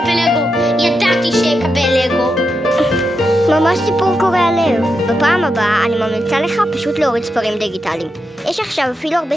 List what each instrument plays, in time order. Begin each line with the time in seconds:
Already playing: harp D5 G5 A5, pan flute A#5
0.02 nylon-string guitar A#2, charango A#4 D5 F5
0.27 charango A#4 D5, harp F5, pan flute F5
0.31 charango F5
0.42 charango D5 F5
0.53 nylon-string guitar A#3 D4 F4, charango A#4 D5 F5, harp D5, pan flute D5
0.81 nylon-string guitar A#3 D4 F4, charango A#4 D5 F5
0.95 charango D5 F5
1.03 pan flute C5, harp C5
1.08 charango A#4 D5 F5
1.32 nylon-string guitar A#3 D4 F4, pan flute A4, harp A4, charango A#4 D5 F5
1.47 charango D5 F5
1.59 nylon-string guitar F2, charango A4 C5 F5
1.83 charango A4 C5, harp C5, pan flute C5
1.88 charango F5
1.98 charango C5 F5
2.10 nylon-string guitar A3 C4 F4, charango A4 C5 F5, harp D5, pan flute D5
2.36 nylon-string guitar A3 C4 F4, charango A4 C5 F5, pan flute C5, harp C5
2.50 charango C5 F5
2.62 charango A4 C5 F5, pan flute D5, harp D5
2.90 nylon-string guitar A3 C4 F4, charango A4 C5 F5, pan flute C5, harp C5
3.05 charango C5 F5
3.17 nylon-string guitar G2, charango G4 A#4 D5 G5 A#5, pan flute A#4, harp A#4
3.47 charango A#4 D5 G5 A#5
3.61 charango A#4 D5 A#5
3.75 nylon-string guitar A#3 D4 G4, charango G4 A#4 D5 G5 A#5
4.04 nylon-string guitar A#3 D4 G4, charango A#4 D5 G5 A#5
4.19 charango A#4 D5 A#5
4.34 charango G4 A#4 D5 G5 A#5, nylon-string guitar D5
4.65 nylon-string guitar A#3 D4 G4 C5, charango A#4 D5 G5 A#5
4.76 nylon-string guitar G2
4.82 charango A#4 D5 A#5
4.87 nylon-string guitar D3
4.93 nylon-string guitar G3, charango G4
4.97 pan flute A#4, harp A#4, charango G5
5.05 nylon-string guitar A#3, charango A#4
5.10 charango D5
5.14 nylon-string guitar D4, charango A#5